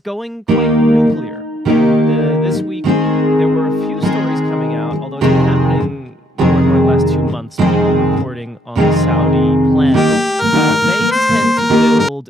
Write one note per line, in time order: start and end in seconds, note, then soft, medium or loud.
0.48 1.07 D#3 medium
0.48 1.08 A#3 medium
0.48 1.66 D#4 medium
0.48 1.08 G4 medium
1.07 1.33 D#3 soft
1.07 1.34 A#3 soft
1.65 2.54 D#3 medium
1.65 2.55 A#3 medium
1.65 2.85 D#4 medium
1.65 2.55 G4 medium
2.54 2.80 D#3 soft
2.54 2.81 G#3 soft
2.84 4.02 D#3 medium
2.84 4.02 G#3 medium
2.84 4.03 C4 medium
2.84 4.03 G#4 medium
4.02 4.90 D#3 medium
4.02 4.93 G#3 medium
4.02 5.21 C4 medium
4.02 5.22 G#4 medium
4.91 5.16 D#3 soft
4.91 5.17 G#3 soft
5.21 5.79 F2 medium
5.21 5.79 C3 medium
5.21 5.81 D#3 medium
5.21 5.80 G#3 medium
5.21 5.80 C4 medium
5.21 5.80 G#4 medium
5.80 6.05 F2 soft
5.80 6.05 C3 soft
5.80 6.06 D#3 soft
6.38 7.27 F2 medium
6.38 7.27 C3 medium
6.38 7.29 D#3 medium
6.38 7.28 G#3 medium
6.38 7.28 C4 medium
6.38 7.28 G#4 medium
7.28 7.52 F2 soft
7.28 7.53 C3 soft
7.28 7.53 D#3 soft
7.58 8.15 F2 medium
7.58 8.16 C3 medium
7.58 8.18 D#3 medium
7.58 8.17 G#3 medium
7.58 8.17 C4 medium
7.58 8.17 G#4 medium
8.16 8.41 F2 soft
8.16 8.41 C3 medium
8.16 8.42 D#3 medium
8.75 9.93 F2 medium
8.75 9.93 C3 medium
8.75 9.93 D#3 medium
8.75 9.94 G#3 medium
8.75 9.94 C4 medium
8.75 9.95 G#4 medium
9.94 10.10 D#3 medium
9.94 10.11 A#3 medium
9.94 10.11 D#4 medium
9.94 10.42 G4 medium
9.94 10.12 G4 medium
10.11 10.33 D#3 soft
10.11 10.34 A#3 soft
10.41 10.51 D#3 soft
10.41 10.52 A#3 soft
10.41 11.11 A#4 medium
10.52 10.68 D#3 medium
10.52 10.70 A#3 medium
10.52 10.71 D#4 medium
10.52 10.71 G4 medium
10.70 10.80 D#3 soft
10.70 10.82 A#3 soft
10.82 10.98 D#3 soft
10.82 11.00 A#3 medium
10.99 11.22 D#3 soft
10.99 11.22 A#3 soft
11.12 11.60 C5 medium
11.29 11.39 D#3 soft
11.29 11.41 A#3 soft
11.40 11.56 D#3 soft
11.40 11.59 A#3 medium
11.58 11.68 D#3 soft
11.58 11.69 A#3 soft
11.58 11.99 A#4 medium
11.69 11.98 D#3 medium
11.69 12.00 A#3 medium
11.69 12.00 D#4 medium
11.69 12.00 G4 medium
11.99 12.09 D#3 medium
11.99 12.09 G#3 medium
11.99 12.09 A#4 medium